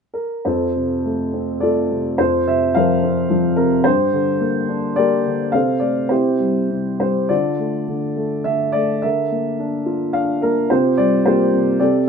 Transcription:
0.14 0.45 A#4 soft
0.45 2.15 F2 soft
0.45 1.59 F4 soft
0.45 1.59 A4 soft
0.45 1.65 C5 soft
0.76 1.87 C3 soft
1.05 1.59 A3 soft
1.33 2.17 C4 soft
1.60 2.17 A3 soft
1.60 2.16 F4 soft
1.60 2.16 A4 soft
1.60 2.20 D5 medium
1.90 2.18 C3 soft
2.18 3.80 F2 soft
2.18 2.99 F4 soft
2.18 2.45 C5 medium
2.47 3.54 C3 soft
2.47 2.74 E5 medium
2.75 3.28 F3 soft
2.75 3.54 A#4 soft
2.75 3.54 C5 soft
2.75 3.59 F5 medium
3.03 3.82 C4 soft
3.30 3.83 F3 soft
3.56 3.84 C3 soft
3.56 3.85 A#4 medium
3.84 5.49 G2 soft
3.84 4.93 G4 soft
3.84 5.00 C5 medium
4.12 5.22 D3 soft
4.40 4.96 A#3 soft
4.69 5.51 D4 soft
4.96 5.52 A#3 soft
4.96 5.50 G4 soft
4.96 5.50 A#4 soft
4.96 5.55 D5 medium
5.25 5.53 D3 soft
5.52 6.08 C3 soft
5.52 6.07 A4 soft
5.52 6.07 C5 soft
5.52 5.82 F5 medium
5.80 6.10 A3 soft
5.80 6.11 D5 medium
6.09 6.69 C3 soft
6.09 6.97 E4 soft
6.09 6.97 G4 soft
6.09 6.98 C5 medium
6.39 6.99 G3 soft
6.71 7.29 C3 soft
7.00 7.29 G3 soft
7.00 7.31 C5 medium
7.29 7.86 D3 soft
7.29 8.42 F4 soft
7.29 8.41 A4 soft
7.29 8.48 D5 medium
7.59 8.15 A3 soft
7.88 8.44 D3 soft
8.16 8.74 A3 soft
8.44 9.01 D3 soft
8.44 8.75 E5 medium
8.72 9.03 A3 soft
8.72 9.03 D5 medium
9.02 10.67 D3 soft
9.02 10.11 A#4 soft
9.02 10.17 E5 medium
9.32 10.40 A#3 soft
9.59 10.13 D4 soft
9.86 10.68 F4 soft
10.13 10.69 D4 soft
10.13 10.43 F5 medium
10.42 10.70 A#3 soft
10.42 10.71 A#4 medium
10.70 11.51 C3 medium
10.70 11.26 F4 soft
10.70 11.25 G4 soft
10.70 10.99 C5 medium
10.97 11.77 G3 soft
10.97 11.23 D5 medium
11.26 11.78 A#3 soft
11.26 11.77 F4 soft
11.26 11.77 G4 soft
11.26 11.82 C5 medium
11.53 11.79 C3 soft
11.80 12.09 C3 medium
11.80 12.09 G4 soft
11.80 12.09 A4 soft
11.80 12.06 D5 medium

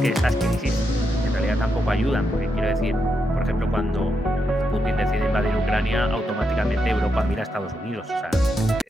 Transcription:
0.00 0.63 C#3 medium
0.00 0.64 F3 medium
0.00 0.22 G#3 loud
0.00 0.64 G#3 medium
0.00 0.22 C#4 medium
0.00 0.22 F4 medium
0.00 0.64 F4 medium
0.00 0.22 C#5 loud
0.05 closed hi-hat medium
0.05 shaker medium
0.17 0.32 G#2 loud
0.17 kick loud
0.17 clap loud
0.17 shaker medium
0.29 0.58 G#3 medium
0.29 0.58 C#4 medium
0.29 0.58 F4 medium
0.29 0.58 C#5 medium
0.29 closed hi-hat soft
0.29 shaker soft
0.40 0.56 A#1 loud
0.40 0.49 C#5 medium
0.40 open hi-hat medium
0.40 shaker medium
0.53 closed hi-hat medium
0.53 shaker medium
0.64 2.29 A1 medium
0.64 0.72 B2 medium
0.64 2.31 C#3 medium
0.64 0.84 A3 medium
0.64 6.37 A3 medium
0.64 2.31 B3 medium
0.64 0.84 C#4 medium
0.64 4.21 E4 medium
0.64 0.84 B4 medium
0.64 0.82 C#5 loud
0.64 downlifter medium
0.77 0.84 B2 medium
0.88 0.96 B2 medium
0.88 1.66 A3 medium
0.88 1.66 C#4 medium
0.88 1.66 B4 medium
1.01 1.08 A3 medium
1.01 1.10 E5 medium
1.13 1.20 B2 medium
1.13 1.30 E5 medium
1.25 1.32 B2 medium
1.37 1.44 E3 medium
1.37 1.46 C#5 medium
1.49 1.56 A3 medium
1.60 1.68 B2 medium
1.60 1.78 E5 medium
1.73 1.80 B2 medium
1.85 1.94 F#5 medium
1.97 2.04 A3 medium
2.08 2.16 B2 medium
2.08 2.31 A3 medium
2.08 2.33 C#4 medium
2.08 2.33 A4 loud
2.21 2.28 B2 medium
2.32 4.21 E1 medium
2.32 4.23 B2 medium
2.32 4.23 E3 medium
2.32 2.71 A3 loud
2.32 2.71 E4 medium
2.32 2.40 B4 medium
2.32 2.71 B4 loud
2.45 2.52 E6 medium
2.57 2.64 B2 medium
2.57 2.74 E5 medium
2.69 2.76 B2 medium
2.81 2.88 B2 medium
2.81 3.58 A3 medium
2.81 3.58 E4 medium
2.81 3.58 D5 medium
2.93 3.00 A3 medium
2.93 3.02 F#5 medium
3.05 3.12 B2 medium
3.05 3.23 F#5 medium
3.16 3.24 B2 medium
3.29 3.36 E3 medium
3.29 3.38 E5 medium
3.41 3.48 A3 medium
3.53 3.60 B2 medium
3.65 3.72 B2 medium
3.77 3.96 A3 loud
3.77 3.96 E4 medium
3.77 3.96 G#4 loud
3.89 3.96 A3 medium
4.01 4.08 B2 medium
4.01 4.24 A3 medium
4.01 4.25 E4 medium
4.01 4.25 B4 loud
4.13 4.20 B2 medium
4.25 6.13 F#1 medium
4.25 6.39 C#3 medium
4.25 7.34 F#3 medium
4.25 4.63 A3 medium
4.25 4.64 F#4 medium
4.25 7.34 F#4 medium
4.25 4.32 C#5 medium
4.25 4.64 C#5 medium
4.25 4.34 F#5 medium
4.37 4.44 F#6 medium
4.49 4.56 C#3 medium
4.49 4.66 C#5 loud
4.61 4.68 C#3 medium
4.72 4.80 C#3 medium
4.72 5.50 A3 medium
4.72 5.50 F#4 medium
4.72 5.50 C#5 medium
4.85 4.92 A3 medium
4.85 4.93 F#5 medium
4.97 5.04 C#3 medium
4.97 5.14 F#5 medium
5.09 5.16 C#3 medium
5.21 5.28 F#3 medium
5.21 5.30 C#5 medium
5.33 5.40 A3 medium
5.45 5.52 C#3 medium
5.45 5.63 E5 medium
5.57 5.64 C#3 medium
5.69 5.78 F#5 medium
5.81 5.88 A3 medium
5.92 6.00 C#3 medium
5.92 6.41 A3 medium
5.92 6.41 F#4 medium
5.92 6.41 C#5 loud
6.05 6.12 C#3 medium
6.17 6.24 C#5 medium
6.29 6.36 F#6 medium
6.41 7.33 B1 medium
6.41 6.48 D3 medium
6.41 7.36 D3 medium
6.41 7.36 B3 medium
6.41 6.58 E5 medium
6.53 6.60 D3 medium
6.64 6.72 D3 medium
6.64 7.37 B3 medium
6.64 7.37 F#4 medium
6.64 7.37 D5 medium
6.77 6.84 B3 medium
6.77 6.86 F#5 medium
6.89 6.96 D3 medium
6.89 7.06 F#5 medium
7.01 7.08 D3 medium
7.13 7.20 F#3 medium
7.13 7.22 E5 medium
7.25 7.32 B3 medium
8.09 8.18 F#5 medium
8.33 8.48 A1 loud
8.33 8.82 A3 medium
8.33 8.82 C#4 medium
8.33 8.82 E4 medium
8.33 8.82 B4 medium
8.33 8.50 C#5 loud
8.33 kick loud
8.33 crash loud
8.33 impact medium
8.33 shaker medium
8.45 closed hi-hat medium
8.45 shaker medium
8.57 8.72 A2 loud
8.57 open hi-hat medium
8.57 shaker medium
8.69 8.78 E5 medium
8.69 closed hi-hat medium
8.69 shaker medium

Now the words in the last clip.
que estas crisis en realidad tampoco ayudan, porque quiero decir, por ejemplo, cuando eh, Putin decide invadir Ucrania, automáticamente Europa mira a Estados Unidos. O sea, eh,